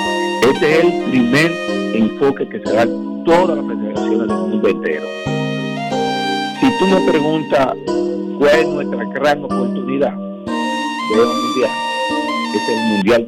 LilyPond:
<<
  \new Staff \with { instrumentName = "Violin" } { \time 4/4 \key ees \major \tempo 4 = 92 bes''8. g''16 f''8 ees''2 r8 | r2. r8 ees''8~ | ees''8. f''16 g''4 bes''4. r8 | r1 |
bes''8. c'''16 d'''8. bes''4 c'''16 bes''8 a''8 | }
  \new Staff \with { instrumentName = "FM electric piano" } { \time 4/4 \key ees \major <g ees' f' c''>4 <g ees' f' c''>4. <g ees' f' c''>4. | <aes des' fes' ces''>4 <aes des' fes' ces''>4 <aes fes' ges' bes'>8 <aes fes' ges' des''>4. | <d aes c' g' bes'>4 <aes c' d' g' bes'>4. <aes c' d' g' aes' bes'>4. | <g ees' f' b'>4 <g ees' f' b'>4. <g ees' f' d''>4. |
<bes d' ees' c''>4 <bes d' ees' c''>4. <bes d' ees' d''>4. | }
>>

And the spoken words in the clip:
Ese es el primer enfoque que se da en todas las federaciones del mundo entero. Si tú me preguntas cuál es nuestra gran oportunidad de un mundial, es el mundial